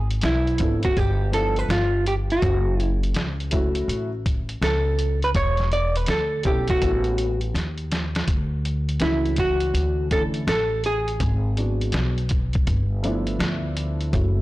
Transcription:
0.00 0.19 G#1 loud
0.11 closed hi-hat medium
0.21 0.58 B1 loud
0.21 0.84 E4 medium
0.21 snare loud
0.21 closed hi-hat loud
0.47 closed hi-hat soft
0.58 0.95 G#1 medium
0.58 0.88 F3 medium
0.58 0.88 B3 medium
0.58 0.89 D4 medium
0.58 0.89 E4 medium
0.58 0.89 A4 medium
0.58 kick medium
0.58 closed hi-hat medium
0.83 0.98 F#4 medium
0.83 kick loud
0.83 closed hi-hat medium
0.97 1.66 G1 loud
0.97 1.33 G4 loud
0.97 kick medium
0.97 closed hi-hat medium
1.32 1.78 F3 medium
1.32 1.79 B3 medium
1.32 1.79 D4 medium
1.32 1.80 E4 medium
1.32 1.59 A4 medium
1.32 1.80 A4 medium
1.32 closed hi-hat medium
1.56 1.70 B4 medium
1.56 closed hi-hat soft
1.69 2.38 G1 medium
1.69 2.04 F4 loud
1.69 snare loud
1.69 closed hi-hat medium
2.06 2.14 G4 medium
2.06 closed hi-hat medium
2.30 2.83 F#4 medium
2.30 closed hi-hat soft
2.42 3.12 F#1 loud
2.42 kick loud
2.42 closed hi-hat loud
2.80 3.00 E4 medium
2.80 closed hi-hat medium
3.03 closed hi-hat medium
3.14 3.85 C#2 loud
3.14 snare loud
3.14 closed hi-hat medium
3.40 closed hi-hat soft
3.51 4.07 F#3 medium
3.51 4.08 A3 medium
3.51 4.08 C#4 medium
3.51 4.08 E4 medium
3.51 4.09 F#4 loud
3.51 kick medium
3.51 closed hi-hat medium
3.75 closed hi-hat medium
3.88 4.58 A1 medium
3.88 closed hi-hat medium
4.26 kick medium
4.26 closed hi-hat medium
4.49 closed hi-hat soft
4.62 5.31 C#2 medium
4.62 5.20 A4 medium
4.62 snare loud
4.62 closed hi-hat medium
4.99 closed hi-hat medium
5.22 5.29 B4 medium
5.22 closed hi-hat soft
5.35 6.04 E1 loud
5.35 5.70 C#5 loud
5.35 kick loud
5.35 closed hi-hat loud
5.57 snare soft
5.57 closed hi-hat soft
5.72 5.97 D5 loud
5.72 closed hi-hat medium
5.96 6.09 B4 medium
5.96 closed hi-hat medium
6.06 6.43 D2 loud
6.06 6.46 A4 medium
6.06 snare loud
6.06 closed hi-hat medium
6.43 6.80 B1 medium
6.43 6.79 G3 medium
6.43 6.79 B3 medium
6.43 6.80 C#4 medium
6.43 6.80 E4 medium
6.43 6.70 G4 medium
6.43 6.81 A4 medium
6.43 kick loud
6.43 closed hi-hat medium
6.68 7.39 F#4 medium
6.68 kick loud
6.68 closed hi-hat medium
6.80 7.51 A1 loud
6.80 7.27 G3 medium
6.80 7.27 B3 medium
6.80 7.28 C#4 medium
6.80 7.28 E4 medium
6.80 7.28 A4 medium
6.80 kick loud
6.80 closed hi-hat loud
7.04 closed hi-hat soft
7.18 closed hi-hat medium
7.41 closed hi-hat soft
7.54 8.24 D#2 loud
7.54 snare medium
7.54 closed hi-hat medium
7.78 closed hi-hat soft
7.92 snare medium
7.92 closed hi-hat medium
8.15 snare medium
8.15 closed hi-hat soft
8.28 8.97 D2 medium
8.28 kick loud
8.28 closed hi-hat medium
8.65 closed hi-hat medium
8.89 closed hi-hat medium
9.00 9.70 C#2 medium
9.00 10.05 E3 medium
9.00 10.06 A3 medium
9.00 10.06 C#4 medium
9.00 10.06 D4 medium
9.00 9.39 E4 medium
9.00 10.07 F#4 medium
9.00 snare loud
9.00 closed hi-hat medium
9.26 closed hi-hat soft
9.36 10.08 F#4 medium
9.36 kick medium
9.36 closed hi-hat medium
9.60 closed hi-hat medium
9.74 10.43 D2 medium
9.74 closed hi-hat loud
10.11 10.40 E3 medium
10.11 10.40 A3 medium
10.11 10.40 C#4 medium
10.11 10.41 D4 medium
10.11 10.41 E4 medium
10.11 10.22 A4 loud
10.11 kick medium
10.11 closed hi-hat medium
10.34 closed hi-hat soft
10.47 11.17 A1 medium
10.47 10.82 A4 loud
10.47 snare loud
10.47 closed hi-hat medium
10.84 12.27 G#4 medium
10.84 closed hi-hat medium
11.08 closed hi-hat soft
11.20 11.90 G#1 loud
11.20 kick loud
11.20 closed hi-hat medium
11.56 12.12 F#3 medium
11.56 12.13 G#3 medium
11.56 12.13 B3 medium
11.56 12.14 D4 medium
11.56 12.14 F#4 medium
11.56 closed hi-hat medium
11.81 closed hi-hat medium
11.92 12.63 B1 loud
11.92 snare loud
11.92 closed hi-hat medium
12.18 closed hi-hat soft
12.29 kick medium
12.29 closed hi-hat medium
12.53 kick loud
12.53 closed hi-hat medium
12.67 13.36 G1 medium
12.67 kick medium
12.67 closed hi-hat medium
13.03 14.08 F3 medium
13.03 14.08 A3 medium
13.03 14.08 B3 medium
13.03 14.09 D4 medium
13.03 14.09 E4 medium
13.03 closed hi-hat medium
13.27 closed hi-hat soft
13.39 14.09 D2 medium
13.39 snare loud
13.39 closed hi-hat medium
13.77 closed hi-hat medium
14.01 closed hi-hat soft
14.12 14.42 F#1 loud
14.12 14.42 F#3 medium
14.12 14.42 A3 medium
14.12 14.42 C#4 medium
14.12 14.42 E4 medium
14.12 14.42 F#4 medium
14.12 kick loud
14.12 closed hi-hat medium

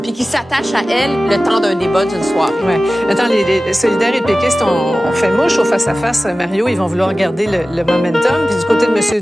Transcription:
0.19 0.54 F1 medium
0.58 0.86 G#3 soft
0.58 0.86 A#3 soft
0.58 0.87 C4 soft
0.58 0.87 D4 soft
0.58 0.87 G4 soft
0.87 1.03 F4 medium
0.99 1.34 D#2 medium
0.99 1.35 G3 medium
0.99 1.27 G4 medium
1.28 1.78 F4 medium
1.39 1.68 G3 soft
1.39 1.68 C4 soft
1.39 1.68 C#4 soft
1.39 1.68 D#4 soft
1.39 1.68 F4 soft
1.80 2.15 A#1 medium
1.80 2.10 G4 medium
2.08 2.50 G#4 medium
2.20 2.49 G3 soft
2.20 2.49 C4 soft
2.20 2.49 C#4 soft
2.20 2.49 D#4 soft
2.20 2.49 F4 medium
2.48 2.63 A#4 medium
2.62 2.97 A#1 medium
2.62 2.90 G4 medium
2.89 3.29 A#4 medium
3.02 3.30 G#3 soft
3.02 3.30 A#3 soft
3.02 3.30 C4 soft
3.02 3.30 D4 soft
3.02 3.30 G4 soft
3.30 3.80 C5 loud
3.42 3.77 F1 medium
3.83 4.11 G#3 soft
3.83 4.11 A#3 soft
3.83 4.11 C4 soft
3.83 4.11 D4 soft
3.83 4.11 G4 medium
3.83 4.28 A#4 medium
4.24 4.59 F1 medium
4.24 4.59 F2 medium
4.24 4.65 D5 loud
4.64 4.92 G#3 soft
4.64 4.92 A#3 soft
4.64 4.92 C4 soft
4.64 4.92 D4 soft
4.64 4.92 G4 soft
4.64 4.95 C5 medium
4.94 6.13 A#4 medium
5.04 5.39 F1 medium
5.04 5.39 F2 medium
5.45 5.73 G#3 soft
5.45 5.73 A#3 soft
5.45 5.73 C4 soft
5.45 5.73 D4 soft
5.45 5.73 G4 medium
5.86 6.21 D2 medium
5.86 6.21 D3 medium
6.25 6.53 C4 soft
6.25 6.53 D4 soft
6.25 6.53 F4 medium
6.66 7.01 G2 medium
7.05 7.34 G#3 soft
7.05 7.34 B3 soft
7.05 7.34 F4 soft
7.05 7.34 G4 medium
7.46 7.81 C2 medium
7.88 8.15 A#3 soft
7.88 8.15 C4 soft
7.88 8.16 D#4 soft
7.88 8.00 C5 medium
8.15 8.65 A#4 loud
8.29 8.63 G1 medium
8.68 8.96 A#3 medium
8.68 8.96 C4 soft
8.68 8.96 D#4 medium
8.68 8.98 A#4 medium
8.96 9.12 G#4 medium
9.08 9.12 F2 medium
9.08 9.12 A3 medium

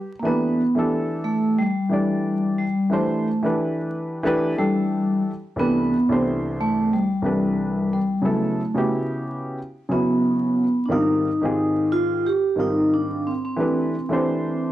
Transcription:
0.00 0.11 G4 medium
0.19 0.60 E3 medium
0.19 0.25 A#3 medium
0.24 0.60 A3 medium
0.24 0.87 B3 loud
0.24 0.61 D4 medium
0.24 0.61 G4 medium
0.24 0.62 B4 medium
0.75 1.57 E3 medium
0.75 1.58 A3 medium
0.75 1.58 D4 medium
0.75 1.58 G4 medium
0.75 1.59 A4 medium
1.24 1.58 A3 loud
1.59 2.57 G3 medium
1.89 2.63 E3 medium
1.89 2.63 A3 medium
1.89 2.64 D4 medium
1.89 2.64 G4 medium
1.89 2.65 D5 medium
2.58 2.92 G3 medium
2.90 3.27 E3 medium
2.90 3.27 A3 medium
2.90 3.54 A3 medium
2.90 3.27 D4 medium
2.90 3.28 G4 medium
2.90 3.28 C5 medium
3.43 4.22 E3 medium
3.43 4.23 A3 medium
3.43 4.24 D4 medium
3.43 4.24 G4 medium
3.43 4.25 B4 medium
4.23 4.51 E3 medium
4.23 4.52 A3 medium
4.23 4.52 D4 medium
4.23 4.53 G4 medium
4.23 4.53 B4 loud
4.56 5.29 E3 medium
4.56 5.21 G3 loud
4.56 5.30 A3 medium
4.56 5.30 D4 medium
4.56 5.31 G4 medium
4.56 5.31 A4 medium
5.56 5.93 C2 medium
5.56 5.93 E3 medium
5.56 5.94 A3 medium
5.56 6.21 B3 loud
5.56 5.94 D4 medium
5.56 5.95 G4 medium
5.56 5.95 B4 medium
6.09 6.91 C2 medium
6.09 6.91 E3 medium
6.09 6.91 A3 medium
6.09 6.92 D4 medium
6.09 6.92 G4 medium
6.09 6.92 C5 medium
6.61 6.90 A3 loud
6.93 7.88 G3 medium
7.22 7.96 C2 medium
7.22 7.96 E3 medium
7.22 7.96 A3 medium
7.22 7.97 D4 medium
7.22 7.97 G4 medium
7.22 7.98 B4 medium
7.93 8.26 G3 medium
8.22 8.59 C#3 medium
8.22 8.60 F#3 medium
8.22 8.60 B3 medium
8.22 8.61 E4 medium
8.22 8.61 A4 medium
8.26 8.88 A3 medium
8.75 9.57 C#3 medium
8.75 9.58 B3 medium
8.75 9.58 E4 medium
8.75 9.57 F#4 medium
8.75 9.59 G4 medium
9.89 10.63 C#3 medium
9.89 10.63 F#3 medium
9.89 10.63 B3 medium
9.89 10.88 B3 medium
9.89 10.64 E4 medium
9.89 10.64 F#4 medium
10.86 11.26 G#2 medium
10.86 11.26 D#3 medium
10.86 10.91 D4 medium
10.90 11.27 G3 medium
10.90 11.27 C4 medium
10.90 11.94 D#4 medium
10.90 11.27 F4 medium
10.90 11.28 A#4 medium
11.42 12.24 G#2 medium
11.42 12.24 D#3 medium
11.42 12.25 C4 medium
11.42 12.25 F4 medium
11.42 12.24 G4 medium
11.42 12.25 G#4 medium
11.92 12.26 F4 loud
12.27 12.60 G4 loud
12.56 13.29 G#2 medium
12.56 13.30 D#3 medium
12.56 13.30 G3 medium
12.56 13.31 C4 medium
12.56 13.31 F4 medium
12.56 13.31 A#4 medium
12.60 12.93 D#4 loud
12.94 13.26 D4 medium
13.27 13.35 C4 medium
13.45 14.72 C4 medium
13.56 13.93 E3 medium
13.56 13.94 A3 medium
13.56 13.94 D4 medium
13.56 13.95 G4 medium
13.56 13.95 B4 medium
14.09 14.72 E3 medium
14.09 14.72 A3 medium
14.09 14.72 D4 medium
14.09 14.72 G4 medium
14.09 14.72 C5 medium

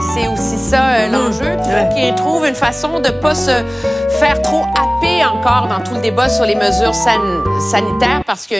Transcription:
0.00 0.17 E2 loud
0.00 0.20 F#3 medium
0.00 0.21 G3 medium
0.00 0.21 D4 medium
0.09 0.23 A5 medium
0.22 0.64 A1 loud
0.22 0.64 G5 loud
0.37 0.94 G3 medium
0.37 0.95 A#3 medium
0.37 0.95 C#4 medium
0.67 1.37 D2 medium
0.98 1.10 F#3 medium
0.98 1.10 F#4 medium
0.98 1.10 F#5 medium
1.13 1.37 A3 medium
1.13 1.38 A4 medium
1.13 1.38 B4 medium
1.42 1.84 A1 medium
1.42 1.67 A3 medium
1.42 1.67 A4 medium
1.42 1.68 B4 medium
1.42 1.58 D5 medium
1.59 1.72 F#5 loud
1.73 1.98 A3 medium
1.73 1.98 A4 medium
1.73 1.98 B4 medium
1.73 2.04 E5 loud
1.88 2.57 G#1 medium
2.03 2.27 F#3 medium
2.03 2.28 F#4 medium
2.03 2.28 F#5 medium
2.03 2.32 F#5 medium
2.33 2.58 B3 medium
2.33 2.58 B4 medium
2.33 2.58 D#5 medium
2.62 3.05 G1 medium
2.62 2.87 B3 medium
2.62 2.88 B4 medium
2.62 2.88 D5 medium
2.93 3.18 B3 medium
2.93 3.18 B4 medium
2.93 3.18 D5 medium
3.08 3.78 F#1 medium
3.23 3.35 F#3 medium
3.23 3.36 F#4 medium
3.23 3.36 F#5 medium
3.38 3.50 F#3 medium
3.38 3.51 F#4 medium
3.38 3.51 F#5 medium
3.53 3.78 A#3 medium
3.53 3.78 A#4 medium
3.53 3.78 C#5 medium
3.83 4.25 C#2 medium
3.83 4.08 A#3 medium
3.83 4.08 A#4 medium
3.83 4.08 C#5 medium
3.83 4.12 C#5 medium
4.13 4.38 A#3 medium
4.13 4.38 A#4 medium
4.13 4.39 C#5 medium
4.13 4.44 D#5 medium
4.28 4.98 C2 medium
4.43 4.69 G3 medium
4.43 4.69 G4 medium
4.43 4.59 F#5 medium
4.43 4.69 G5 medium
4.58 4.72 G5 loud
4.72 4.99 A#3 medium
4.72 4.99 A#4 medium
4.72 4.99 C5 medium
4.72 5.04 A#5 loud
5.03 5.46 F2 medium
5.03 5.29 A3 medium
5.03 5.29 A4 medium
5.03 5.29 C5 medium
5.03 5.60 A5 medium
5.34 5.59 A3 medium
5.34 5.59 A4 medium
5.34 5.59 C5 medium
5.49 6.19 G2 medium
5.64 5.76 F#3 medium
5.64 5.77 F#4 medium
5.64 5.77 F#5 medium
5.79 5.92 F#3 medium
5.79 5.92 F#4 medium
5.79 5.92 F#5 medium
5.94 6.19 B3 medium
5.94 6.19 B4 medium
5.94 6.20 D5 medium
6.24 6.66 D2 medium
6.24 6.50 B3 medium
6.24 6.50 B4 medium
6.24 6.50 D5 medium
6.24 6.53 E5 medium
6.55 6.80 B3 medium
6.55 6.80 B4 medium
6.55 6.80 D5 medium
6.55 6.83 F#5 medium
6.70 7.39 C2 medium
6.85 7.10 E3 medium
6.85 7.10 E4 medium
6.85 7.10 E5 medium
6.85 7.01 A5 medium
7.01 7.14 A#5 medium
7.15 7.40 G3 medium
7.15 7.40 G4 medium
7.15 7.40 A#4 medium
7.15 7.43 D6 loud
7.45 7.87 G2 medium
7.45 7.70 G3 medium
7.45 7.70 G4 medium
7.45 7.70 A#4 medium
7.45 8.02 C6 medium
7.76 8.00 G3 medium
7.76 8.00 G4 medium
7.76 8.00 A#4 medium
7.90 8.23 D2 medium
8.05 8.18 F#3 medium
8.05 8.18 F#4 medium
8.05 8.18 F#5 medium

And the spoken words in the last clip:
C'est aussi ça euh, mhm. l'enjeu. Il faut qu'il trouve une façon de pas se faire trop happer encore dans tout le débat sur les mesures sanitaires parce qu'il y